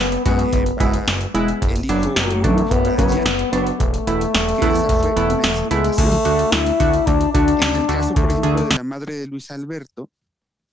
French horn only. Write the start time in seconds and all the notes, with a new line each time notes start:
Already playing: B3
0.26 B3
2.17 F#3
2.44 A3
2.71 B3
2.98 B3
3.52 B3
3.80 A3
5.71 G#3
5.98 A3
6.52 E4
7.07 D4
7.34 D4
8.16 A3